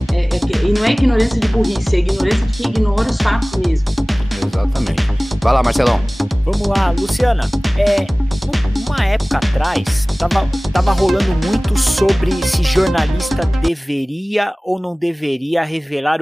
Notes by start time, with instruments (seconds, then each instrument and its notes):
0.09 kick, closed hi-hat
0.31 analog synth bass A#1, open hi-hat
0.42 analog synth bass A#1, closed hi-hat, high conga
0.53 kick, snare, closed hi-hat
0.64 analog synth bass A#1
0.75 snare, open hi-hat
0.87 analog synth bass A#2, closed hi-hat, high conga
0.98 kick, closed hi-hat
1.09 high conga
1.20 analog synth bass A#1, open hi-hat
1.31 analog synth bass A#1, closed hi-hat
1.42 kick, snare, closed hi-hat
1.53 analog synth bass A#2
1.64 open hi-hat, high conga
1.75 analog synth bass A#1, closed hi-hat
1.86 kick, closed hi-hat
2.09 analog synth bass A#1, open hi-hat
2.20 analog synth bass A#1, closed hi-hat, high conga
2.31 kick, snare, closed hi-hat
2.42 analog synth bass A#1
2.53 open hi-hat
2.64 analog synth bass A#2, closed hi-hat, high conga
2.75 kick, closed hi-hat
2.98 analog synth bass A#1, open hi-hat
3.09 analog synth bass A#1, closed hi-hat
3.20 kick, snare, closed hi-hat
3.31 analog synth bass A#1, high conga
3.42 open hi-hat, high conga
3.53 analog synth bass A#1, closed hi-hat
3.64 kick, closed hi-hat
3.86 analog synth bass G#1, open hi-hat
3.98 analog synth bass G#1, closed hi-hat, high conga
4.09 kick, snare, closed hi-hat
4.20 analog synth bass G#1
4.31 snare, open hi-hat
4.42 analog synth bass G#2, closed hi-hat, high conga
4.53 kick, closed hi-hat
4.64 high conga
4.75 analog synth bass G#1, open hi-hat
4.87 analog synth bass G#1, closed hi-hat
4.98 kick, snare, closed hi-hat
5.09 analog synth bass G#2
5.20 open hi-hat, high conga
5.31 analog synth bass G#1, closed hi-hat
5.42 kick, closed hi-hat
5.64 analog synth bass G#1, open hi-hat
5.75 analog synth bass G#1, closed hi-hat, high conga
5.86 kick, snare, closed hi-hat
5.98 analog synth bass G#1
6.09 open hi-hat
6.20 analog synth bass G#2, closed hi-hat, high conga
6.31 kick, closed hi-hat
6.53 analog synth bass G#1, open hi-hat
6.64 analog synth bass G#1, closed hi-hat
6.75 kick, snare, closed hi-hat
6.86 analog synth bass G#2, high conga
6.98 open hi-hat, high conga
7.09 analog synth bass G#1, closed hi-hat
7.20 kick, closed hi-hat
7.42 analog synth bass G1, open hi-hat
7.53 analog synth bass G1, closed hi-hat, high conga
7.64 kick, snare, closed hi-hat
7.75 analog synth bass G1
7.87 snare, open hi-hat
7.98 analog synth bass G2, closed hi-hat, high conga
8.09 kick, closed hi-hat
8.20 high conga
8.31 analog synth bass G1, open hi-hat
8.42 analog synth bass G1, closed hi-hat
8.53 kick, snare, closed hi-hat
8.64 analog synth bass G2
8.75 open hi-hat, high conga
8.87 analog synth bass G1, closed hi-hat
8.98 kick, closed hi-hat
9.20 analog synth bass G1, open hi-hat
9.31 analog synth bass G1, closed hi-hat, high conga
9.42 kick, snare, closed hi-hat
9.53 analog synth bass G1
9.64 open hi-hat
9.75 analog synth bass G2, closed hi-hat, high conga
9.87 kick, snare, closed hi-hat
10.09 analog synth bass G1, open hi-hat
10.20 analog synth bass G1, closed hi-hat
10.31 kick, snare, closed hi-hat
10.42 analog synth bass G1, high conga
10.53 open hi-hat, high conga
10.64 analog synth bass G1, closed hi-hat
10.75 synth arpeggio sound C4, kick, closed hi-hat, crash
10.87 synth arpeggio sound C4
10.98 analog synth bass C2, synth arpeggio sound C4, open hi-hat
11.09 analog synth bass C2, synth arpeggio sound C5, closed hi-hat, high conga
11.20 synth arpeggio sound A#3, kick, snare, closed hi-hat
11.31 analog synth bass C2, synth arpeggio sound D#4
11.42 synth arpeggio sound C4, snare, open hi-hat
11.53 analog synth bass G1, synth arpeggio sound C4, closed hi-hat, high conga
11.64 synth arpeggio sound G3, kick, closed hi-hat
11.75 synth arpeggio sound C4, high conga
11.87 analog synth bass C2, synth arpeggio sound D#4, open hi-hat
11.98 analog synth bass C2, synth arpeggio sound C5, closed hi-hat
12.09 synth arpeggio sound A#3, kick, snare, closed hi-hat
12.20 analog synth bass G1, synth arpeggio sound D#4
12.31 synth arpeggio sound C4, open hi-hat, high conga
12.42 analog synth bass C2, synth arpeggio sound C5, closed hi-hat
12.53 synth arpeggio sound C4, kick, closed hi-hat
12.64 synth arpeggio sound C4
12.75 analog synth bass C2, synth arpeggio sound C4, open hi-hat
12.87 analog synth bass C2, synth arpeggio sound C5, closed hi-hat, high conga
12.98 synth arpeggio sound A#3, kick, snare, closed hi-hat
13.09 analog synth bass C2, synth arpeggio sound D#4
13.20 synth arpeggio sound C4, open hi-hat
13.31 analog synth bass G1, synth arpeggio sound C4, closed hi-hat, high conga
13.42 synth arpeggio sound G3, kick, closed hi-hat
13.53 synth arpeggio sound C4
13.64 analog synth bass C2, synth arpeggio sound D#4, open hi-hat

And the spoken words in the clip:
É, é, e não é ignorância de burrice, é ignorância de quem ignora os fatos mesmo. Exatamente. Vai lá, Marcelão. Vamos lá, Luciana. É, numa época atrás, tava, tava rolando muito sobre se jornalista deveria ou não deveria revelar